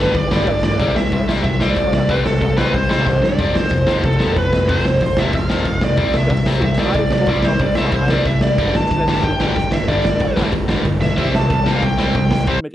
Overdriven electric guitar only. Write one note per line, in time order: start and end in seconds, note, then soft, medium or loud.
0.00 0.13 G2 medium
0.00 0.14 D3 medium
0.00 0.14 G3 medium
0.15 0.29 G2 medium
0.15 0.29 D3 medium
0.31 0.46 G2 medium
0.31 0.46 D3 medium
0.31 0.46 G3 medium
0.47 0.61 G2 medium
0.47 0.62 D3 medium
0.64 0.78 G2 medium
0.64 0.78 D3 medium
0.80 0.95 C3 medium
0.80 0.95 G3 medium
0.80 0.95 C4 medium
0.96 1.10 C3 medium
0.96 1.11 G3 medium
1.13 1.27 C3 medium
1.13 1.27 G3 medium
1.28 1.43 C3 medium
1.28 1.44 G3 medium
1.28 1.43 C4 medium
1.45 1.59 C3 medium
1.45 1.59 G3 medium
1.60 1.75 C3 medium
1.60 1.76 G3 medium
1.60 1.76 C4 loud
1.78 1.92 C3 medium
1.78 1.92 G3 medium
1.93 2.08 C3 medium
1.93 2.08 G3 medium
2.09 2.24 C3 medium
2.09 2.24 G3 medium
2.09 2.24 C4 medium
2.25 2.40 C3 medium
2.25 2.40 G3 medium
2.41 2.56 C3 medium
2.41 2.56 G3 medium
2.57 2.72 C3 medium
2.57 2.72 G3 medium
2.57 2.73 C4 medium
2.73 2.88 C3 medium
2.73 2.88 G3 medium
2.89 3.05 C3 medium
2.89 3.05 G3 medium
2.89 3.05 C4 medium
3.06 3.21 C3 medium
3.06 3.21 G3 medium
3.22 3.37 C3 medium
3.22 3.37 G3 medium
3.39 3.53 F2 medium
3.39 3.54 C3 medium
3.39 3.54 F3 medium
3.55 3.69 F2 medium
3.55 3.70 C3 medium
3.71 3.85 F2 medium
3.71 3.86 C3 medium
3.86 4.02 F2 medium
3.86 4.03 C3 medium
3.86 4.03 F3 medium
4.03 4.17 F2 medium
4.03 4.18 C3 medium
4.19 4.34 F2 medium
4.19 4.35 C3 medium
4.19 4.35 F3 medium
4.35 4.50 F2 medium
4.35 4.51 C3 medium
4.52 4.67 F2 medium
4.52 4.67 C3 medium
4.68 4.84 F2 medium
4.68 4.84 C3 medium
4.68 4.84 F3 loud
4.85 5.00 F2 medium
4.85 5.00 C3 medium
5.02 5.16 F2 medium
5.02 5.16 C3 medium
5.18 5.33 F2 medium
5.18 5.34 C3 loud
5.18 5.34 F3 loud
5.34 5.48 F2 medium
5.34 5.48 C3 medium
5.49 5.64 F2 medium
5.49 5.65 C3 loud
5.49 5.66 F3 loud
5.66 5.81 F2 medium
5.66 5.81 C3 medium
5.82 5.97 F2 medium
5.82 5.96 C3 medium
5.98 6.13 C3 medium
5.98 6.13 G3 medium
5.98 6.14 C4 medium
6.14 6.29 C3 medium
6.14 6.29 G3 medium
6.30 6.45 C3 medium
6.30 6.46 G3 medium
6.46 6.61 C3 medium
6.46 6.62 G3 loud
6.46 6.63 C4 loud
6.63 6.77 C3 medium
6.63 6.78 G3 medium
6.78 6.93 C3 medium
6.78 6.94 G3 loud
6.78 6.95 C4 loud
6.95 7.10 C3 medium
6.95 7.10 G3 medium
7.12 7.27 C3 medium
7.12 7.27 G3 medium
7.28 7.43 C3 medium
7.28 7.43 G3 medium
7.28 7.44 C4 medium
7.44 7.59 C3 medium
7.44 7.60 G3 medium
7.61 7.76 C3 medium
7.61 7.76 G3 medium
7.77 7.93 C3 medium
7.77 7.93 G3 loud
7.77 7.93 C4 medium
7.94 8.09 C3 medium
7.94 8.09 G3 medium
8.10 8.26 C3 medium
8.10 8.26 G3 medium
8.10 8.26 C4 loud
8.27 8.41 C3 medium
8.27 8.42 G3 medium
8.44 8.58 C3 medium
8.44 8.58 G3 medium
8.59 8.74 G2 medium
8.59 8.74 D3 medium
8.59 8.75 G3 medium
8.76 8.90 G2 medium
8.76 8.90 D3 medium
8.91 9.06 G2 medium
8.91 9.06 D3 medium
9.08 9.22 G2 medium
9.08 9.23 D3 medium
9.08 9.24 G3 medium
9.24 9.38 G2 medium
9.24 9.39 D3 medium
9.40 9.55 G2 medium
9.40 9.55 D3 medium
9.40 9.56 G3 medium
9.56 9.70 G2 medium
9.56 9.70 D3 medium
9.71 9.86 G2 medium
9.71 9.87 D3 medium
9.88 10.04 G2 medium
9.88 10.04 D3 medium
9.88 10.04 G3 medium
10.05 10.19 G2 medium
10.05 10.20 D3 medium
10.21 10.35 G2 medium
10.21 10.35 D3 medium
10.36 10.51 G2 medium
10.36 10.51 D3 medium
10.36 10.52 G3 loud
10.52 10.67 G2 medium
10.52 10.67 D3 medium
10.68 10.83 G2 medium
10.68 10.83 D3 medium
10.68 10.84 G3 medium
10.84 11.00 G2 medium
10.84 10.99 D3 medium
11.01 11.16 G2 medium
11.01 11.16 D3 medium
11.17 11.31 C3 medium
11.17 11.32 G3 medium
11.17 11.33 C4 loud
11.33 11.48 C3 medium
11.33 11.49 G3 medium
11.50 11.65 C3 medium
11.50 11.65 G3 medium
11.66 11.82 C3 medium
11.66 11.82 G3 medium
11.66 11.82 C4 loud
11.83 11.96 C3 medium
11.83 11.97 G3 medium
11.98 12.14 C3 medium
11.98 12.14 G3 medium
11.98 12.14 C4 medium
12.15 12.30 C3 medium
12.15 12.30 G3 medium
12.32 12.46 C3 medium
12.32 12.47 G3 medium
12.48 12.61 C3 medium
12.48 12.61 G3 medium
12.48 12.61 C4 medium